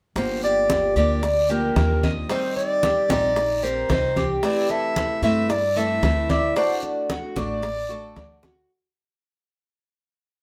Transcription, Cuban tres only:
0.43 0.95 G4 medium
0.97 1.48 D5 medium
1.50 2.02 G4 medium
2.04 2.29 D#5 medium
2.30 2.82 D#4 medium
2.84 3.09 G4 medium
3.10 3.62 D#4 medium
3.63 3.89 A#4 medium
3.90 4.16 D#4 medium
4.17 4.68 G4 medium
4.70 5.22 A4 medium
5.23 5.75 E5 medium
5.77 6.28 A4 medium
6.30 6.56 D5 medium
6.57 7.08 D4 medium
7.10 7.36 F#4 medium
7.37 7.89 D5 medium
7.91 8.16 A4 medium
8.17 8.43 D4 medium
8.44 8.70 F#4 medium

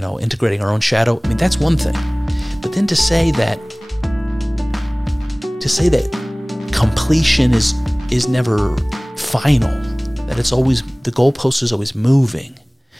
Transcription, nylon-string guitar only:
1.24 1.76 E4 loud
1.80 2.60 D4 medium
2.64 2.95 F#4 medium
2.98 3.99 A4 medium
4.04 4.56 E4 loud
4.59 5.39 D4 medium
5.43 5.75 F#4 medium
5.77 6.78 G4 medium
6.82 7.35 E4 loud
7.38 8.18 D4 medium
8.23 8.54 F#4 medium
8.58 9.58 A4 medium
9.62 10.14 E4 loud
10.18 10.98 D4 medium

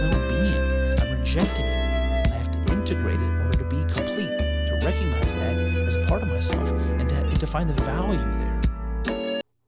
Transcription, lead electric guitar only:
0.00 0.94 C5 loud
1.00 1.11 D5 medium
1.42 2.33 E5 loud
3.97 4.38 D5 medium
4.39 4.83 D5 medium
4.82 5.24 A4 medium
5.25 7.33 B4 medium
9.09 9.41 C#5 medium

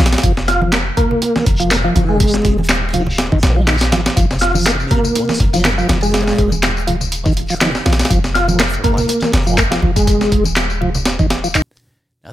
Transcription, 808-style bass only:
0.00 0.15 A#1 medium
0.23 0.91 F1 loud
1.46 1.89 F1 medium
1.96 2.38 F1 medium
2.45 3.42 D#1 medium
3.43 3.94 A#1 loud
3.92 4.09 G#1 medium
4.17 4.84 F1 loud
5.40 5.82 F1 loud
5.89 6.32 F1 medium
6.38 7.79 D#1 medium
7.86 8.02 A#1 medium
8.11 8.78 F1 loud
9.33 9.76 F1 medium
9.83 10.25 F1 medium
10.32 11.62 D#1 medium

